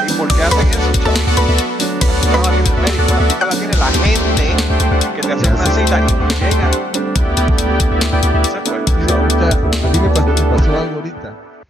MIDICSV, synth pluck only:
0, 0, Header, 1, 2, 480
1, 0, Start_track
1, 0, Key_signature, 1, "major"
1, 0, Tempo, 428571
1, 334, Time_signature, 4, 2, 24, 8
1, 13028, End_track
2, 0, Start_track
2, 0, Title_t, "Synth pluck"
2, 0, Program_c, 0, 84
2, 0, Note_on_c, 0, 79, 77
2, 0, Note_on_c, 0, 91, 95
2, 291, Note_off_c, 0, 79, 0
2, 291, Note_off_c, 0, 91, 0
2, 334, Note_on_c, 0, 74, 78
2, 335, Note_on_c, 0, 86, 104
2, 546, Note_off_c, 0, 74, 0
2, 546, Note_off_c, 0, 86, 0
2, 575, Note_on_c, 0, 71, 79
2, 575, Note_on_c, 0, 83, 99
2, 893, Note_off_c, 0, 71, 0
2, 893, Note_off_c, 0, 83, 0
2, 1180, Note_on_c, 0, 69, 81
2, 1180, Note_on_c, 0, 81, 100
2, 1491, Note_off_c, 0, 69, 0
2, 1491, Note_off_c, 0, 81, 0
2, 1535, Note_on_c, 0, 71, 77
2, 1535, Note_on_c, 0, 83, 92
2, 1853, Note_off_c, 0, 71, 0
2, 1853, Note_off_c, 0, 83, 0
2, 2255, Note_on_c, 0, 71, 83
2, 2255, Note_on_c, 0, 83, 98
2, 2573, Note_off_c, 0, 71, 0
2, 2573, Note_off_c, 0, 83, 0
2, 2621, Note_on_c, 0, 71, 79
2, 2621, Note_on_c, 0, 83, 96
2, 2932, Note_off_c, 0, 71, 0
2, 2932, Note_off_c, 0, 83, 0
2, 3820, Note_on_c, 0, 78, 76
2, 3820, Note_on_c, 0, 90, 93
2, 4131, Note_off_c, 0, 78, 0
2, 4131, Note_off_c, 0, 90, 0
2, 13028, End_track
0, 0, End_of_file